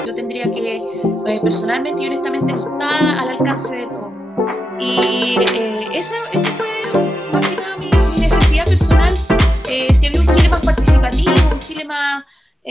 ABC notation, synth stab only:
X:1
M:4/4
L:1/16
Q:"Swing 16ths" 1/4=122
K:F
V:1 name="Synth stab"
z3 [F,A,EG]4- [F,A,EG] [F,A,EG] z2 [F,A,EG]2 z3 | z3 [_D,F,C_E]4- [D,F,CE] [D,F,CE] z2 [D,F,CE]2 z3 | z3 [G,=B,^FA]4- [G,B,FA] [G,B,FA] z2 [G,B,FA]2 z3 | z3 [_E,G,DF]4- [E,G,DF] [E,G,DF] z2 [E,G,DG] z4 |
[F,A,EG]3 [F,A,EG]4- [F,A,EG] [F,A,EG] z2 [F,A,EG]2 z3 | z3 [_D,F,C_E]4- [D,F,CE] [D,F,CE] z2 [D,F,CE]2 z3 |]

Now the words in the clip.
Yo tendría que, eh, personalmente y honestamente, no está al alcance de todo. Y eh, esa, esa fue más que nada mi, mi necesidad personal. Eh, si había un Chile más participativo, un Chile más,